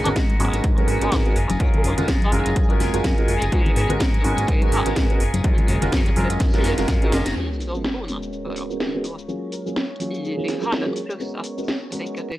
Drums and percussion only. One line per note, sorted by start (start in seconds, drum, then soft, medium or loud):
0.05 closed hi-hat soft
0.05 tambourine medium
0.05 low conga medium
0.16 kick loud
0.16 snare loud
0.16 closed hi-hat soft
0.29 closed hi-hat soft
0.29 tambourine soft
0.29 high conga medium
0.40 open hi-hat loud
0.40 high conga medium
0.53 closed hi-hat soft
0.53 tambourine medium
0.64 kick loud
0.64 closed hi-hat medium
0.64 tambourine medium
0.78 closed hi-hat soft
0.78 tambourine soft
0.78 high conga medium
0.88 open hi-hat loud
1.01 closed hi-hat soft
1.01 tambourine medium
1.12 kick loud
1.12 snare loud
1.12 closed hi-hat soft
1.12 tambourine medium
1.26 closed hi-hat soft
1.26 tambourine soft
1.36 open hi-hat loud
1.49 closed hi-hat soft
1.49 tambourine medium
1.49 high conga medium
1.60 kick loud
1.60 closed hi-hat medium
1.74 closed hi-hat soft
1.74 tambourine soft
1.74 low conga medium
1.84 open hi-hat loud
1.98 closed hi-hat soft
1.98 tambourine medium
1.98 low conga medium
2.08 kick loud
2.08 snare loud
2.08 closed hi-hat soft
2.08 tambourine medium
2.22 closed hi-hat soft
2.22 tambourine soft
2.22 high conga medium
2.32 open hi-hat loud
2.32 high conga medium
2.46 closed hi-hat soft
2.46 tambourine medium
2.56 kick loud
2.56 closed hi-hat medium
2.56 tambourine medium
2.70 closed hi-hat soft
2.70 tambourine soft
2.80 snare medium
2.80 open hi-hat loud
2.94 closed hi-hat medium
2.94 tambourine medium
3.04 kick loud
3.04 snare loud
3.04 closed hi-hat medium
3.04 tambourine medium
3.18 closed hi-hat soft
3.18 tambourine soft
3.28 open hi-hat loud
3.41 closed hi-hat medium
3.41 tambourine medium
3.52 kick loud
3.52 closed hi-hat medium
3.65 closed hi-hat soft
3.65 tambourine soft
3.65 low conga medium
3.76 open hi-hat loud
3.89 closed hi-hat soft
3.89 tambourine medium
3.89 low conga medium
3.99 kick loud
3.99 snare loud
3.99 closed hi-hat medium
3.99 tambourine medium
4.13 closed hi-hat soft
4.13 tambourine soft
4.13 high conga medium
4.24 open hi-hat loud
4.24 high conga medium
4.37 closed hi-hat medium
4.37 tambourine medium
4.47 kick loud
4.47 closed hi-hat medium
4.47 tambourine medium
4.61 closed hi-hat soft
4.61 tambourine soft
4.61 high conga medium
4.72 open hi-hat loud
4.85 closed hi-hat medium
4.85 tambourine medium
4.95 kick loud
4.95 snare loud
4.95 closed hi-hat medium
4.95 tambourine medium
5.10 closed hi-hat soft
5.10 tambourine soft
5.20 open hi-hat loud
5.34 closed hi-hat medium
5.34 tambourine medium
5.34 high conga medium
5.44 kick loud
5.44 closed hi-hat medium
5.44 tambourine medium
5.58 closed hi-hat soft
5.58 tambourine soft
5.58 low conga medium
5.68 open hi-hat loud
5.82 closed hi-hat medium
5.82 tambourine medium
5.82 low conga medium
5.92 kick loud
5.92 snare loud
5.92 closed hi-hat medium
6.06 closed hi-hat soft
6.06 tambourine soft
6.06 high conga medium
6.16 open hi-hat loud
6.16 high conga medium
6.30 closed hi-hat medium
6.30 tambourine medium
6.39 kick loud
6.39 snare medium
6.39 closed hi-hat medium
6.39 tambourine medium
6.53 snare medium
6.53 closed hi-hat soft
6.53 tambourine soft
6.64 snare medium
6.64 open hi-hat loud
6.77 snare medium
6.77 closed hi-hat medium
6.77 tambourine medium
6.88 kick loud
6.88 snare medium
6.88 closed hi-hat medium
6.88 tambourine medium
7.02 closed hi-hat soft
7.02 tambourine soft
7.12 snare medium
7.12 open hi-hat loud
7.25 snare medium
7.25 closed hi-hat medium
7.25 tambourine medium
7.37 shaker soft
7.60 open hi-hat medium
7.60 shaker medium
7.75 shaker soft
7.84 snare loud
7.84 shaker soft
8.08 open hi-hat medium
8.08 shaker medium
8.22 shaker soft
8.33 shaker soft
8.56 open hi-hat medium
8.56 shaker medium
8.70 shaker soft
8.80 snare loud
8.80 shaker soft
9.04 open hi-hat medium
9.04 shaker medium
9.18 shaker soft
9.29 shaker soft
9.52 open hi-hat loud
9.52 shaker medium
9.67 shaker soft
9.76 snare loud
9.76 shaker soft
10.00 open hi-hat loud
10.00 shaker medium
10.14 shaker soft
10.25 shaker soft
10.48 snare medium
10.48 open hi-hat loud
10.48 shaker medium
10.63 shaker soft
10.72 snare loud
10.72 shaker soft
10.96 open hi-hat medium
10.96 shaker medium
11.10 shaker soft
11.20 shaker soft
11.44 open hi-hat loud
11.44 shaker medium
11.58 shaker soft
11.68 snare loud
11.68 shaker soft
11.92 open hi-hat loud
11.92 shaker medium
12.06 shaker soft
12.17 shaker soft